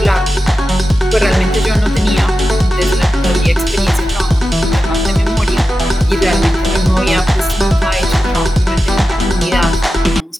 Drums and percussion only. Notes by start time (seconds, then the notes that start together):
0.05 kick, closed hi-hat, tambourine
0.16 cross-stick, snare, closed hi-hat, tambourine
0.26 closed hi-hat, open hi-hat
0.37 cross-stick, closed hi-hat, tambourine
0.48 kick, snare, clap, closed hi-hat, tambourine
0.58 cross-stick, closed hi-hat, tambourine
0.69 closed hi-hat, open hi-hat
0.80 cross-stick, closed hi-hat, tambourine
0.90 kick, closed hi-hat, open hi-hat, tambourine
1.01 cross-stick, snare, closed hi-hat, tambourine
1.11 closed hi-hat, open hi-hat
1.22 cross-stick, closed hi-hat, tambourine
1.33 kick, snare, clap, closed hi-hat, tambourine
1.43 cross-stick, closed hi-hat, tambourine
1.54 closed hi-hat, open hi-hat
1.65 cross-stick, closed hi-hat, tambourine
1.75 kick, closed hi-hat, tambourine
1.86 cross-stick, snare, closed hi-hat, tambourine
1.97 kick, snare, closed hi-hat, open hi-hat
2.07 cross-stick, snare, closed hi-hat, tambourine
2.18 kick, snare, clap, closed hi-hat, tambourine
2.28 cross-stick, closed hi-hat, tambourine
2.39 closed hi-hat, open hi-hat
2.50 cross-stick, closed hi-hat, tambourine
2.60 kick, closed hi-hat, tambourine
2.71 cross-stick, snare, closed hi-hat, tambourine
2.82 closed hi-hat, open hi-hat
2.92 cross-stick, closed hi-hat, tambourine
3.03 kick, snare, clap, closed hi-hat, tambourine
3.14 cross-stick, snare, closed hi-hat, tambourine
3.24 closed hi-hat, open hi-hat
3.35 cross-stick, snare, closed hi-hat, tambourine
3.45 kick, closed hi-hat, tambourine
3.56 cross-stick, snare, closed hi-hat, tambourine
3.67 closed hi-hat, open hi-hat
3.77 cross-stick, closed hi-hat, tambourine
3.88 kick, snare, clap, closed hi-hat
3.99 cross-stick, closed hi-hat, tambourine
4.09 closed hi-hat, open hi-hat
4.20 cross-stick, closed hi-hat, tambourine
4.31 kick, closed hi-hat, open hi-hat, tambourine
4.41 cross-stick, snare, closed hi-hat, tambourine
4.52 closed hi-hat, open hi-hat
4.63 cross-stick, tambourine
4.73 kick, snare, clap, closed hi-hat, tambourine
4.84 cross-stick, closed hi-hat, tambourine
4.94 closed hi-hat, open hi-hat
5.05 cross-stick, closed hi-hat, tambourine
5.16 kick, closed hi-hat
5.26 cross-stick, snare, closed hi-hat, tambourine
5.37 kick, snare, closed hi-hat, open hi-hat
5.48 cross-stick, snare, closed hi-hat, tambourine
5.58 kick, snare, clap, closed hi-hat, tambourine
5.69 cross-stick, closed hi-hat, tambourine
5.80 closed hi-hat, open hi-hat
5.90 cross-stick, closed hi-hat, tambourine
6.01 kick, closed hi-hat, tambourine
6.12 cross-stick, snare, closed hi-hat, tambourine
6.22 closed hi-hat, open hi-hat
6.33 cross-stick, closed hi-hat, tambourine
6.43 kick, snare, clap, closed hi-hat, tambourine
6.54 cross-stick, snare, closed hi-hat, tambourine
6.65 closed hi-hat, open hi-hat
6.75 cross-stick, snare, closed hi-hat, tambourine
6.86 kick, closed hi-hat, tambourine
6.97 cross-stick, snare, closed hi-hat, tambourine
7.07 closed hi-hat, open hi-hat
7.18 cross-stick, closed hi-hat, tambourine
7.28 kick, snare, clap, closed hi-hat, tambourine
7.39 cross-stick, closed hi-hat, tambourine
7.50 closed hi-hat, open hi-hat
7.61 cross-stick, closed hi-hat, tambourine
7.71 kick, closed hi-hat, open hi-hat
7.82 cross-stick, snare, closed hi-hat, tambourine
7.92 closed hi-hat, open hi-hat
8.03 cross-stick, closed hi-hat, tambourine
8.14 kick, snare, clap, closed hi-hat, tambourine
8.24 cross-stick, closed hi-hat, tambourine
8.35 closed hi-hat, open hi-hat
8.46 cross-stick, closed hi-hat, tambourine
8.56 kick, closed hi-hat, tambourine
8.67 cross-stick, snare, closed hi-hat, tambourine
8.77 kick, snare, closed hi-hat, open hi-hat
8.88 cross-stick, snare, closed hi-hat, tambourine
8.99 kick, snare, clap, closed hi-hat
9.09 cross-stick, clap, closed hi-hat, tambourine
9.20 closed hi-hat, open hi-hat
9.31 cross-stick, closed hi-hat, tambourine
9.41 closed hi-hat, tambourine
9.52 cross-stick, snare, closed hi-hat, tambourine
9.63 closed hi-hat, open hi-hat
9.73 cross-stick, closed hi-hat, tambourine
9.84 snare, clap, closed hi-hat, tambourine
9.94 cross-stick, snare, closed hi-hat, tambourine
10.05 snare, closed hi-hat, open hi-hat
10.16 snare, closed hi-hat, tambourine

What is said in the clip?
largo, pues realmente yo no tenía desde la curaduría experiencia trabajando con temas de memoria y realmente yo no había pues nunca hecho trabajo simplemente con comunidad, digamos